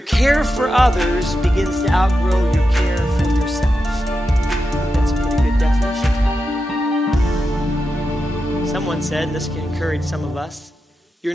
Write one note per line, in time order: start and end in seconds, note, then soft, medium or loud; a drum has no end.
0.13 0.55 D1 loud
0.13 1.86 D3 medium
0.13 1.22 A3 medium
0.13 5.34 D4 medium
0.13 1.86 F4 medium
0.13 1.86 A4 medium
0.13 1.43 F5 loud
0.13 kick loud
0.13 closed hi-hat medium
0.34 1.65 D5 medium
0.34 closed hi-hat medium
0.56 1.66 F4 medium
0.56 1.88 A4 medium
0.56 closed hi-hat medium
0.78 1.41 D1 loud
0.78 1.88 A4 medium
0.78 kick loud
0.78 closed hi-hat soft
0.86 closed hi-hat medium
0.93 closed hi-hat medium
1.00 1.88 D4 medium
1.00 1.88 A5 medium
1.00 clap loud
1.00 closed hi-hat medium
1.22 1.31 A1 loud
1.22 1.31 F2 medium
1.22 1.31 D3 loud
1.22 1.88 A3 medium
1.22 closed hi-hat medium
1.44 1.65 D1 loud
1.44 1.63 A1 loud
1.44 1.63 F2 loud
1.44 1.63 D3 loud
1.44 1.87 D4 loud
1.44 1.88 F5 loud
1.44 kick loud
1.44 closed hi-hat medium
1.66 1.88 D5 medium
1.66 closed hi-hat medium
1.73 closed hi-hat medium
1.80 closed hi-hat medium
1.88 2.22 A#1 loud
1.88 3.61 F3 medium
1.88 3.61 A#3 medium
1.88 2.97 A#3 medium
1.88 3.18 A5 loud
1.88 kick loud
1.88 closed hi-hat medium
2.10 3.40 D5 medium
2.10 closed hi-hat medium
2.21 2.52 A1 loud
2.31 3.41 F4 medium
2.31 3.63 A#4 medium
2.31 closed hi-hat medium
2.53 2.99 A#1 loud
2.53 3.63 A4 medium
2.53 kick loud
2.53 closed hi-hat medium
2.75 3.63 D4 medium
2.75 3.63 A#4 medium
2.75 clap loud
2.75 closed hi-hat medium
2.86 closed hi-hat soft
2.97 3.10 D3 loud
2.97 3.63 A#3 medium
2.97 closed hi-hat medium
3.08 3.19 A#1 loud
3.19 3.40 A#1 loud
3.19 3.63 D4 loud
3.19 3.62 A5 loud
3.19 kick loud
3.19 closed hi-hat medium
3.25 closed hi-hat medium
3.30 closed hi-hat medium
3.36 closed hi-hat soft
3.41 3.63 D5 medium
3.41 closed hi-hat soft
3.48 closed hi-hat medium
3.56 closed hi-hat medium
3.63 3.97 D1 loud
3.63 5.36 D3 medium
3.63 4.72 A3 medium
3.63 5.36 F4 medium
3.63 5.36 A4 medium
3.63 4.93 A5 loud
3.63 kick loud
3.63 closed hi-hat medium
3.85 5.15 F5 medium
3.85 closed hi-hat medium
3.96 4.27 C#1 loud
4.07 5.16 F4 medium
4.07 5.38 D5 medium
4.07 closed hi-hat medium
4.28 4.92 D1 loud
4.28 5.38 A4 loud
4.28 kick medium
4.28 closed hi-hat soft
4.36 closed hi-hat medium
4.43 closed hi-hat medium
4.50 5.38 F4 medium
4.50 5.38 A5 medium
4.50 clap loud
4.50 closed hi-hat medium
4.72 4.82 A1 loud
4.72 4.82 F2 loud
4.72 4.82 D3 loud
4.72 5.38 D4 medium
4.72 closed hi-hat medium
4.94 5.29 D1 loud
4.94 5.13 A1 loud
4.94 5.13 F2 medium
4.94 5.13 D3 loud
4.94 5.38 D4 medium
4.94 5.38 A5 medium
4.94 kick loud
4.94 closed hi-hat medium
5.16 5.38 F5 medium
5.16 closed hi-hat medium
5.24 5.38 C#1 loud
5.24 closed hi-hat medium
5.31 closed hi-hat medium
5.38 5.80 G1 loud
5.38 7.12 A#3 medium
5.38 6.48 A#3 medium
5.38 7.12 D4 medium
5.38 7.12 G4 medium
5.38 6.69 A#5 loud
5.38 kick loud
5.38 closed hi-hat medium
5.60 6.90 G5 medium
5.60 closed hi-hat medium
5.82 6.91 G4 medium
5.82 7.13 D5 medium
5.82 closed hi-hat medium
6.04 6.26 G1 loud
6.04 7.13 A#4 medium
6.04 kick loud
6.04 clap loud
6.04 closed hi-hat medium
6.04 open hi-hat medium
6.15 closed hi-hat soft
6.26 7.13 G4 medium
6.26 7.13 A#5 medium
6.48 7.06 D4 medium
6.70 7.07 D4 medium
6.70 7.13 A#5 loud
6.91 7.13 G5 medium
7.07 10.24 A3 medium
7.07 10.24 D4 medium
7.11 8.85 D1 loud
7.11 10.30 A1 medium
7.11 10.30 F2 medium
7.11 10.30 D3 loud
7.11 10.30 D3 medium
7.11 10.28 D4 medium
7.11 10.30 D4 medium
7.11 10.30 F4 medium
7.11 10.32 F4 medium
7.11 10.30 A4 medium
7.11 kick loud
7.11 crash medium
7.19 10.36 A4 loud
7.19 10.36 A4 medium